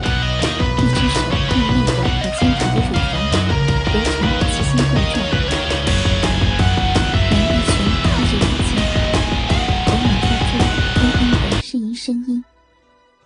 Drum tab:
CC |--------|--------|--------|--------|
RD |b-b-b-b-|b-b-b-b-|b-b-b-b-|b-b-b-b-|
SD |--o---o-|--o---o-|--o---o-|--o---oo|
T1 |--------|--------|--------|----o---|
BD |o--ooo-o|oo-o-o-o|o--ooo-o|oo-o-o--|

CC |x-x-x-x-|x-x-x-x-|x-x-x-x-|x-x-x---|
RD |--------|--------|--------|--------|
SD |--o---o-|--o---o-|--o---o-|--o---oo|
T1 |--------|--------|--------|--------|
BD |oooooooo|oooooooo|oooooooo|ooooooo-|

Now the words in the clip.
一只手用力的把坚挺的乳房揉成奇形怪状。蓝碧琼闭着眼睛，偶尔发出嗯嗯的呻吟声音。